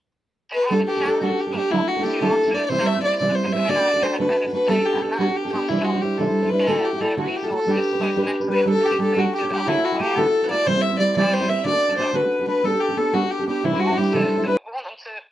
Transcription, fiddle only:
0.54 0.69 B4 medium
0.70 0.84 A4 medium
0.84 1.07 G4 medium
0.84 0.89 A4 medium
1.05 1.24 A4 medium
1.22 1.42 F#4 medium
1.41 1.55 G4 medium
1.56 1.73 G4 medium
1.71 1.89 E4 medium
1.88 2.03 F#4 medium
2.01 2.23 G4 medium
2.01 2.05 A4 medium
2.21 2.56 A4 medium
2.54 2.64 D5 medium
2.65 2.88 C5 medium
2.65 2.70 D5 medium
2.86 3.02 E5 loud
3.03 3.19 D5 medium
3.19 3.37 D5 medium
3.35 3.54 C5 medium
3.52 3.71 E5 medium
3.69 4.04 D5 loud
4.03 4.19 C5 medium
4.19 4.50 B4 medium
4.53 4.70 B4 medium
4.68 4.87 A4 medium
4.86 5.03 G4 medium
5.02 5.17 A4 medium
5.18 5.38 F#4 medium
5.36 5.51 G4 medium
5.52 5.70 G4 medium
5.69 5.86 E4 medium
5.84 6.03 F#4 medium
6.02 6.19 G4 medium
6.18 6.51 A4 medium
6.49 6.69 B4 medium
6.67 6.86 A4 medium
6.85 7.02 G4 medium
7.01 7.18 A4 medium
7.19 7.38 F#4 medium
7.37 7.45 G4 medium
7.44 7.52 A4 medium
7.54 7.72 A4 medium
7.71 8.36 G4 medium
8.52 8.67 B4 medium
8.69 8.87 A4 medium
8.86 9.01 G4 medium
9.01 9.20 A4 medium
9.19 9.34 F#4 medium
9.35 9.50 G4 medium
9.52 9.70 G4 medium
9.68 9.86 E4 medium
9.85 10.00 F#4 medium
10.02 10.19 G4 medium
10.18 10.50 A4 medium
10.50 10.68 D5 loud
10.67 10.83 C5 loud
10.81 10.98 E5 loud
10.99 11.14 D5 medium
11.17 11.35 D5 medium
11.33 11.51 C5 medium
11.49 11.66 E5 medium
11.66 11.97 D5 loud
11.97 12.17 C5 medium
12.16 12.47 B4 medium
12.48 12.66 B4 medium
12.65 12.82 A4 medium
12.81 12.99 G4 medium
12.97 13.15 A4 medium
13.14 13.32 F#4 medium
13.31 13.47 G4 medium
13.48 13.67 G4 medium
13.65 13.81 E4 medium
13.80 13.99 F#4 medium
13.97 14.15 G4 medium
14.13 14.46 A4 medium
14.46 14.57 B4 medium

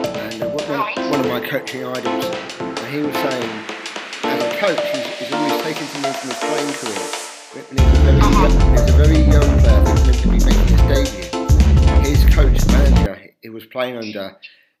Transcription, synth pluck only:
0.04 0.21 D5 medium
0.42 0.53 D5 medium
0.59 0.66 D5 medium
1.14 1.20 A4 medium
1.24 1.35 A4 medium
2.22 2.98 C5 medium
4.41 4.58 D5 medium
4.78 4.89 D5 medium
4.94 5.01 D5 medium
6.04 6.42 F5 medium
8.77 8.94 D5 medium
9.15 9.26 D5 medium
9.31 9.38 D5 medium
9.86 9.93 A4 medium
9.96 10.07 A4 medium
10.96 11.71 C5 medium

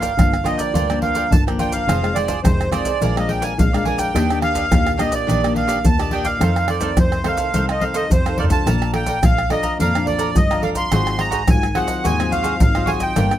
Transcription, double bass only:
0.17 0.42 G1 medium
0.74 1.23 D2 medium
1.31 1.79 G1 medium
1.87 2.36 F1 medium
2.45 2.69 F1 medium
3.01 3.50 A#1 medium
3.58 4.06 A#1 medium
4.14 4.63 D#2 loud
4.71 4.95 D#2 medium
5.27 5.76 A#1 medium
5.84 6.32 D#2 medium
6.41 6.89 F2 loud
6.97 7.21 F2 medium
7.54 8.02 C2 medium
8.10 8.58 F2 medium
8.66 9.15 A#1 loud
9.23 9.47 A#1 medium
9.79 10.28 F2 medium
10.36 10.84 G1 medium
10.92 11.40 G#1 loud
11.49 11.73 G#1 medium
12.05 12.53 D#2 medium
12.60 13.09 G#1 medium
13.17 13.39 G1 loud

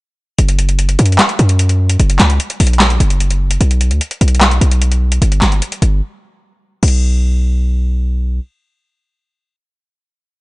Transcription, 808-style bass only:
0.39 0.97 F#1 loud
0.99 1.18 F#2 loud
1.39 1.97 F#2 loud
2.00 2.19 F#1 loud
2.20 2.39 C#2 loud
2.60 2.99 A#1 loud
3.00 3.58 F#1 loud
3.61 3.92 B1 loud
3.91 4.00 D2 loud
4.21 4.60 B1 loud
4.61 5.19 B1 loud
5.22 5.41 G1 loud
5.42 5.61 G1 loud
5.82 6.01 G1 loud
6.83 8.40 B1 loud

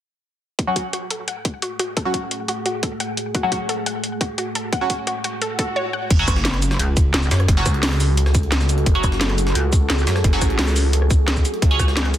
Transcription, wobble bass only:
6.28 6.78 F#1 loud
6.79 7.13 C#2 medium
7.14 7.30 C#2 loud
7.31 7.47 F#2 loud
9.04 9.54 F#1 loud
9.55 9.88 C#2 loud
9.90 10.06 C#2 loud
10.07 10.23 F#2 loud
11.79 12.19 C#2 loud

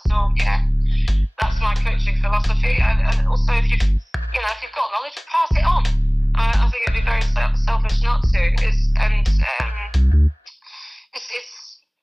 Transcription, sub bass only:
0.06 1.05 D1 loud
1.08 1.24 G1 medium
1.42 2.41 D1 medium
2.44 2.74 D1 medium
2.78 3.77 D1 loud
3.80 3.96 G1 medium
5.51 6.50 D1 loud
6.53 6.69 G1 medium
6.87 7.86 D1 medium
7.90 8.20 D1 medium
8.23 9.23 D1 loud
9.26 9.42 G1 medium
9.94 10.10 C2 loud
10.12 10.26 D2 medium

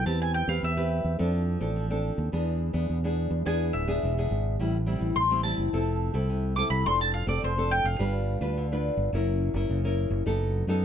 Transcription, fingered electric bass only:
0.06 0.42 E2 medium
0.48 0.60 E2 medium
0.63 0.99 E2 medium
1.04 1.17 E2 medium
1.20 1.56 F2 medium
1.61 2.10 A1 medium
2.18 2.30 D#2 medium
2.33 2.69 E2 loud
2.74 2.87 E2 medium
2.90 3.26 E2 medium
3.31 3.43 E2 medium
3.46 3.71 E2 medium
3.74 4.00 D1 medium
4.03 4.29 E1 medium
4.31 4.57 G#1 medium
4.59 4.96 A1 medium
5.01 5.13 A1 medium
5.16 5.52 A1 medium
5.58 5.70 F#1 medium
5.73 6.09 F1 medium
6.14 6.63 C2 medium
6.70 6.83 C2 medium
6.86 7.22 F1 medium
7.27 7.40 F1 medium
7.43 7.79 F1 medium
7.84 7.97 F1 medium
8.00 8.36 G1 medium
8.41 8.89 D2 medium
8.97 9.10 G1 medium
9.13 9.49 F#1 loud
9.54 9.66 F#1 loud
9.69 10.05 F#1 medium
10.10 10.23 F#1 medium
10.26 10.62 F#1 medium
10.67 10.85 F#2 medium

